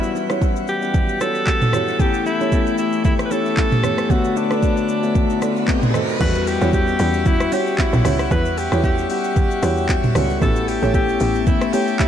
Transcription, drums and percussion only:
0.03 shaker
0.15 low bongo, shaker
0.30 cross-stick, low bongo, shaker
0.41 kick, high bongo, shaker
0.56 shaker
0.68 shaker
0.82 shaker
0.94 kick, low conga, shaker
1.09 shaker
1.21 cross-stick, high bongo, low bongo, shaker
1.35 shaker
1.47 kick, clap, high bongo, shaker
1.61 mid tom, low bongo, shaker
1.73 cross-stick, low conga, shaker
1.88 shaker
1.99 kick, low conga, shaker
2.14 shaker
2.26 low bongo, shaker
2.41 low bongo, shaker
2.52 kick, high bongo, shaker
2.67 shaker
2.78 shaker
2.92 shaker
3.04 kick, low conga, shaker
3.19 cross-stick, shaker
3.31 high bongo, low bongo, shaker
3.45 shaker
3.57 kick, clap, high bongo, shaker
3.72 mid tom, low bongo, shaker
3.83 cross-stick, low conga, shaker
3.98 cross-stick, shaker
4.10 kick, low conga, shaker
4.24 shaker
4.36 low bongo, shaker
4.51 cross-stick, low bongo, shaker
4.62 kick, high bongo, shaker
4.77 shaker
4.88 shaker
5.03 high bongo, shaker
5.15 kick, low conga, shaker
5.30 shaker
5.42 cross-stick, high bongo, low bongo, shaker
5.56 shaker
5.68 kick, clap, high bongo, shaker
5.83 mid tom, low bongo, shaker
5.94 cross-stick, low conga, shaker
6.09 shaker
6.20 kick, crash, low conga, shaker
6.35 shaker
6.47 open hi-hat, shaker
6.62 low bongo, shaker
6.73 kick, high bongo, shaker
6.88 shaker
6.99 open hi-hat, shaker
7.14 shaker
7.26 kick, low conga, shaker
7.40 cross-stick, shaker
7.52 open hi-hat, high bongo, low bongo, shaker
7.67 shaker
7.78 kick, clap, high bongo, shaker
7.93 mid tom, low bongo, shaker
8.05 cross-stick, open hi-hat, low conga, shaker
8.19 cross-stick, shaker
8.31 kick, low conga, shaker
8.45 shaker
8.58 open hi-hat, shaker
8.72 cross-stick, low bongo, shaker
8.84 kick, high bongo, shaker
8.98 shaker
9.10 open hi-hat, shaker
9.24 shaker
9.36 kick, low conga, shaker
9.51 shaker
9.63 cross-stick, open hi-hat, high bongo, low bongo, shaker
9.77 shaker
9.89 kick, clap, high bongo, shaker
10.03 mid tom, low bongo, shaker
10.15 cross-stick, open hi-hat, low conga, shaker
10.30 shaker
10.41 kick, low conga, shaker
10.56 shaker
10.68 open hi-hat, shaker
10.83 low bongo, shaker
10.94 kick, high bongo, shaker
11.09 shaker
11.20 open hi-hat, shaker
11.35 shaker
11.47 kick, low conga, shaker
11.61 cross-stick, shaker
11.73 open hi-hat, high bongo, low bongo, shaker
11.88 shaker
11.99 kick, clap, high bongo, shaker

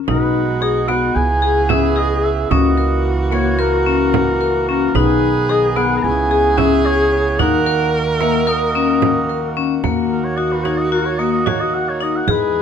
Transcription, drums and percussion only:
0.08 frame drum
0.35 frame drum
0.89 frame drum
1.16 frame drum
1.43 frame drum
1.70 frame drum
2.51 frame drum
2.78 frame drum
3.32 frame drum
3.87 frame drum
4.14 frame drum
4.95 frame drum
5.23 frame drum
5.76 frame drum
6.04 frame drum
6.31 frame drum
6.58 frame drum
7.39 frame drum
7.66 frame drum
8.21 frame drum
9.02 frame drum
9.57 frame drum
9.84 frame drum
10.38 frame drum
10.65 frame drum
11.47 frame drum
12.28 frame drum

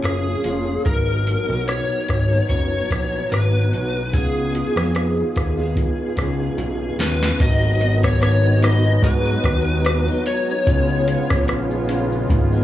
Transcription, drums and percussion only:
0.04 cross-stick, closed hi-hat
0.44 closed hi-hat
0.85 kick, closed hi-hat
1.27 closed hi-hat
1.68 cross-stick, closed hi-hat
2.08 kick, cross-stick, closed hi-hat
2.49 kick, closed hi-hat
2.90 kick, cross-stick, closed hi-hat
3.32 cross-stick, closed hi-hat
3.73 closed hi-hat
4.13 kick, closed hi-hat
4.55 closed hi-hat
4.77 cross-stick
4.95 cross-stick, closed hi-hat
5.36 kick, cross-stick, closed hi-hat
5.76 kick, closed hi-hat
6.17 kick, cross-stick, closed hi-hat
6.58 closed hi-hat
6.99 snare, closed hi-hat
7.22 snare
7.40 kick, closed hi-hat, crash, shaker
7.62 shaker
7.81 closed hi-hat, shaker
8.03 kick, cross-stick, shaker
8.22 cross-stick, closed hi-hat, shaker
8.45 shaker
8.62 cross-stick, closed hi-hat, shaker
8.86 shaker
9.03 kick, closed hi-hat, shaker
9.25 shaker
9.44 kick, cross-stick, closed hi-hat, shaker
9.66 shaker
9.85 cross-stick, closed hi-hat, shaker
10.08 shaker
10.26 closed hi-hat, shaker
10.49 shaker
10.67 kick, closed hi-hat, shaker
10.89 shaker
11.08 closed hi-hat, shaker
11.29 kick, cross-stick, shaker
11.48 cross-stick, closed hi-hat, shaker
11.70 shaker
11.89 closed hi-hat, shaker
12.12 shaker
12.30 kick, closed hi-hat, shaker
12.53 shaker

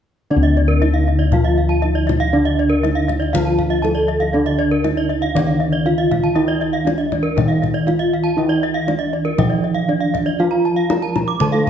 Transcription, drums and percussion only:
0.45 kendang slap
0.82 kendang slap, kendang high
1.06 kendang slap
1.20 kendang slap
1.32 kendang low
1.45 kendang slap
1.83 kendang slap
2.09 kendang high, kendang low
2.22 kendang slap
2.46 kendang slap
2.85 kendang slap, kendang high
3.09 kendang slap, kendang high, kendang low
3.22 kendang slap
3.35 kendang low
3.47 kendang slap
3.59 kendang low
3.85 kendang slap, kendang high
4.22 kendang slap
4.47 kendang slap
4.84 kendang slap, kendang high
5.11 kendang slap
5.24 kendang slap
5.36 kendang low
5.50 kendang slap
5.87 kendang slap
6.12 kendang high, kendang low
6.25 kendang slap
6.49 kendang slap
6.74 kendang slap
6.87 kendang slap, kendang high
7.12 kendang slap, kendang high, kendang low
7.38 kendang low
7.50 kendang slap
7.63 kendang slap, kendang low
7.88 kendang high
8.51 kendang slap
8.88 kendang slap, kendang high
9.13 kendang slap
9.25 kendang slap
9.38 kendang low
9.51 kendang slap
9.90 kendang slap
10.15 kendang low
10.28 kendang slap
10.52 kendang slap
10.90 kendang slap, kendang high
11.16 kendang slap, kendang high, kendang low
11.28 kendang slap
11.40 kendang low
11.54 kendang slap

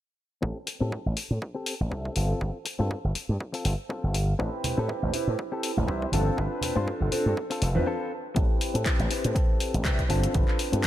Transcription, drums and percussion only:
0.43 kick
0.67 open hi-hat
0.92 kick
1.17 open hi-hat
1.42 kick
1.66 open hi-hat
1.92 kick
2.05 kick
2.16 open hi-hat
2.41 kick
2.66 open hi-hat
2.91 kick
3.15 open hi-hat
3.40 kick
3.54 open hi-hat
3.65 open hi-hat
3.90 kick
4.14 open hi-hat
4.40 kick
4.53 tambourine
4.63 open hi-hat, tambourine, low conga
4.89 kick
5.03 tambourine, low conga
5.13 open hi-hat, tambourine
5.39 kick
5.52 tambourine
5.63 open hi-hat, tambourine
5.77 tambourine, high conga
5.88 kick, tambourine
6.02 kick, tambourine
6.12 open hi-hat, tambourine, high conga
6.26 tambourine
6.38 kick
6.51 tambourine
6.61 open hi-hat, tambourine, low conga
6.76 tambourine
6.88 kick
7.00 tambourine, low conga
7.12 open hi-hat, tambourine
7.37 kick, tambourine
7.51 open hi-hat
7.61 open hi-hat, tambourine
7.75 tambourine, high conga
8.36 kick, closed hi-hat
8.61 open hi-hat
8.75 closed hi-hat
8.86 kick, clap, closed hi-hat
9.00 closed hi-hat
9.11 open hi-hat
9.24 closed hi-hat
9.36 kick, closed hi-hat
9.60 open hi-hat
9.74 closed hi-hat
9.85 kick, clap, closed hi-hat
9.99 kick, closed hi-hat
10.10 open hi-hat
10.24 closed hi-hat
10.34 kick, closed hi-hat
10.48 clap
10.59 open hi-hat
10.73 closed hi-hat

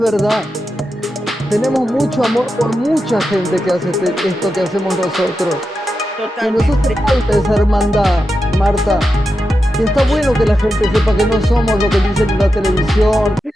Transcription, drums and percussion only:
0.06 open hi-hat
0.19 closed hi-hat, low conga
0.31 kick, clap, closed hi-hat
0.43 closed hi-hat
0.55 open hi-hat
0.67 closed hi-hat
0.79 kick, closed hi-hat, low conga
0.92 closed hi-hat
1.03 clap, open hi-hat
1.16 closed hi-hat
1.27 kick, clap, closed hi-hat
1.40 closed hi-hat, low conga
1.52 open hi-hat
1.64 closed hi-hat
1.76 kick, closed hi-hat
1.88 closed hi-hat
2.00 open hi-hat, low conga
2.13 closed hi-hat
2.24 kick, clap, closed hi-hat
2.37 closed hi-hat
2.48 open hi-hat
2.61 closed hi-hat, low conga
2.73 kick, closed hi-hat
2.85 closed hi-hat
2.97 open hi-hat
3.09 closed hi-hat
3.21 kick, clap, closed hi-hat, low conga
3.34 closed hi-hat
3.45 open hi-hat
3.58 closed hi-hat
3.69 kick, closed hi-hat
3.82 closed hi-hat, low conga
3.94 open hi-hat
4.06 closed hi-hat
4.18 kick, clap, closed hi-hat
4.30 closed hi-hat
4.42 open hi-hat, low conga
4.55 closed hi-hat
4.66 kick, closed hi-hat
4.79 closed hi-hat
4.90 clap, open hi-hat
5.03 closed hi-hat, low conga
5.15 kick, clap, closed hi-hat
5.27 closed hi-hat
5.39 open hi-hat
5.51 closed hi-hat
5.63 kick, closed hi-hat, low conga
5.75 closed hi-hat
5.87 open hi-hat
6.00 closed hi-hat
6.60 kick, closed hi-hat
6.72 closed hi-hat, low conga
6.84 open hi-hat
6.96 closed hi-hat, low woodblock
7.08 kick, clap, closed hi-hat
7.21 closed hi-hat
7.32 open hi-hat, low conga
7.45 closed hi-hat
7.56 kick, closed hi-hat
7.81 open hi-hat, low woodblock
7.93 closed hi-hat, low conga
8.05 kick, clap, closed hi-hat
8.29 open hi-hat
8.42 closed hi-hat
8.53 kick, closed hi-hat, low conga
8.66 closed hi-hat, low woodblock
8.78 clap, open hi-hat
8.90 closed hi-hat
9.02 kick, clap, closed hi-hat
9.14 closed hi-hat, low conga
9.26 open hi-hat
9.38 closed hi-hat
9.50 kick, closed hi-hat, low woodblock
9.63 open hi-hat
9.74 open hi-hat, low conga
9.87 closed hi-hat
9.98 kick, clap, closed hi-hat
10.23 open hi-hat
10.35 closed hi-hat, low conga, low woodblock
10.47 kick, closed hi-hat
10.59 closed hi-hat
10.71 open hi-hat
10.84 closed hi-hat
10.95 kick, clap, closed hi-hat, low conga
11.08 closed hi-hat
11.19 open hi-hat, low woodblock
11.32 closed hi-hat
11.44 kick, closed hi-hat
11.56 low conga
11.68 open hi-hat
11.80 closed hi-hat
11.92 kick, clap, closed hi-hat
12.05 low woodblock
12.16 open hi-hat, low conga
12.29 closed hi-hat
12.40 kick, closed hi-hat
12.53 closed hi-hat
12.65 clap, open hi-hat
12.77 closed hi-hat, low conga
12.89 kick, clap, closed hi-hat, low woodblock
13.01 closed hi-hat
13.13 open hi-hat
13.25 closed hi-hat

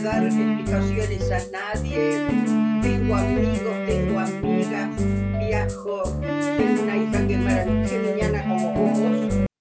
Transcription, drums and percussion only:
0.13 shaker
0.22 shaker
0.30 shaker
0.66 shaker
0.93 shaker
1.01 shaker
1.38 shaker
1.57 shaker
1.75 shaker
2.11 shaker
2.29 shaker
2.38 shaker
2.47 shaker
2.82 shaker
3.09 shaker
3.18 shaker
3.54 shaker
3.72 shaker
3.90 shaker
4.08 shaker
4.25 shaker
4.62 shaker
4.98 shaker
5.07 shaker
5.16 shaker
5.52 shaker
5.69 shaker
6.05 shaker
6.41 shaker
6.59 shaker
6.67 shaker
6.76 shaker
7.13 shaker
7.41 shaker
7.49 shaker
7.87 shaker
8.04 shaker
8.22 shaker
8.58 shaker
8.76 shaker
8.85 shaker
8.94 shaker
9.30 shaker

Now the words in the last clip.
dar explicaciones a nadie, tengo amigos, tengo amigas, viajo, tengo una hija que es maravillosa, geminiana como vos,